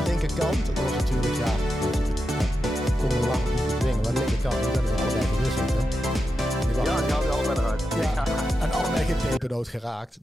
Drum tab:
HH |xxoxxxoxxxoxxxox|xxoxxxoxxxoxxxox|xxoxxxoxxxoxxxox|xxoxxxoxxxoxxxox|
SH |xx-xxx-xxx-xxx-x|xx-xxx-xxx-xxx-x|xx-xxx-xxx-xxx-x|xx-xxx-xxx-xxx-x|
SD |----o-------o---|----o-o-----o---|----o-------o---|----o-o-----o---|
BD |o---o---o---o---|o---o---o---o---|o---o---o---o---|o---o---o---o---|

HH |xxoxxxoxxxoxxxox|
SH |xx-xxx-xxx-xxx-x|
SD |----o-------o---|
BD |o---o---o---o---|